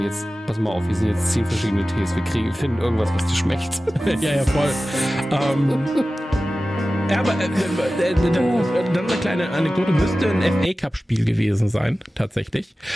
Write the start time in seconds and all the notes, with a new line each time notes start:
Already playing: G#2 G#3 D#4
0.68 F2 F3 D#4
1.17 C4
1.63 F2 F3
2.11 C4
2.59 F2 F3
3.06 C4 A5
3.53 C4 F5
3.99 D2 D#4 D5
4.24 C2 D4
4.47 C2 C3 D#3 G3 C4 C5 A#5, kick, crash
4.93 C3 D#3 G3 C4, closed hi-hat
5.40 A#3 C4 D#4, cross-stick, closed hi-hat
5.85 D#4, closed hi-hat
6.31 G2 D#3 A#3 C4 D4, kick, closed hi-hat
6.35 G3
6.77 A#3, closed hi-hat
7.23 A#3 C4 D#4, cross-stick, closed hi-hat
7.68 D#4, closed hi-hat
7.91 D4
8.14 B2 F#3 B3 D#4 A#4 A#5, kick, closed hi-hat
8.18 D#3 F#3
8.59 B2 B3, closed hi-hat
9.06 B3 D#4 A#4, snare, closed hi-hat
9.53 C#4, closed hi-hat
9.97 F#2 F#3 A#3 D#4 G#5, kick, closed hi-hat
10.01 A#3
10.42 B3, closed hi-hat